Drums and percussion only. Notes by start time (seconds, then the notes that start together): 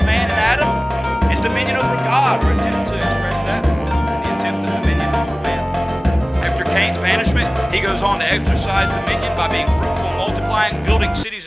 0.01 pandeiro, maracas, surdo
0.16 pandeiro, tamborim, maracas
0.30 pandeiro, tamborim
0.44 pandeiro, maracas
0.61 pandeiro, tamborim, maracas, surdo
0.76 pandeiro, maracas
0.91 pandeiro, tamborim
1.05 pandeiro, maracas
1.22 pandeiro, tamborim, maracas, surdo
1.38 pandeiro, maracas
1.51 pandeiro
1.66 pandeiro, tamborim, maracas
1.83 pandeiro, tamborim, maracas, surdo
1.98 pandeiro, tamborim, maracas
2.12 pandeiro
2.26 pandeiro, tamborim, maracas
2.42 pandeiro, maracas, surdo
2.59 pandeiro, tamborim, maracas
2.72 pandeiro, tamborim, maracas
2.86 pandeiro, maracas
3.03 pandeiro, tamborim, maracas, surdo
3.18 pandeiro, maracas
3.32 pandeiro, tamborim
3.47 pandeiro, maracas
3.64 pandeiro, tamborim, maracas, surdo
3.80 pandeiro, maracas
3.93 pandeiro, maracas, surdo
4.07 pandeiro, tamborim, maracas
4.24 pandeiro, tamborim, maracas, surdo
4.40 pandeiro, tamborim, maracas
4.53 pandeiro
4.67 pandeiro, tamborim, maracas
4.84 pandeiro, maracas, surdo
5.00 pandeiro, tamborim, maracas
5.13 pandeiro, tamborim, maracas
5.28 pandeiro, maracas
5.45 pandeiro, tamborim, maracas, surdo
5.60 pandeiro, maracas
5.74 pandeiro, tamborim
5.88 pandeiro, maracas
6.05 pandeiro, tamborim, maracas, surdo
6.21 pandeiro, maracas
6.34 pandeiro, surdo
6.49 pandeiro, tamborim, maracas
6.66 pandeiro, tamborim, maracas, surdo
6.82 pandeiro, tamborim, maracas
6.96 pandeiro
7.10 pandeiro, tamborim, maracas
7.26 pandeiro, maracas, surdo
7.42 pandeiro, tamborim, maracas
7.56 pandeiro, tamborim
7.70 pandeiro, maracas
7.87 pandeiro, tamborim, maracas, surdo
8.02 pandeiro, maracas
8.16 pandeiro, tamborim
8.30 pandeiro, maracas
8.47 pandeiro, tamborim, maracas, surdo
8.63 pandeiro, maracas
8.76 pandeiro, surdo
8.90 pandeiro, tamborim, maracas
9.07 pandeiro, tamborim, maracas, surdo
9.23 pandeiro, tamborim, maracas
9.37 pandeiro
9.51 pandeiro, tamborim, maracas
9.67 pandeiro, maracas, surdo
9.83 pandeiro, tamborim, maracas
9.96 pandeiro, tamborim
10.11 pandeiro, maracas
10.27 pandeiro, tamborim, maracas, surdo
10.43 pandeiro, maracas
10.57 pandeiro, tamborim, maracas
10.71 pandeiro, maracas
10.88 pandeiro, tamborim, maracas, surdo
11.04 pandeiro, maracas
11.18 pandeiro, maracas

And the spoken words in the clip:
man and Adam is dominion over God, or attempt to express that, and the attempt of dominion over man. After Cain's banishment, he goes on to exercise dominion by being fruitful and multiplying, building cities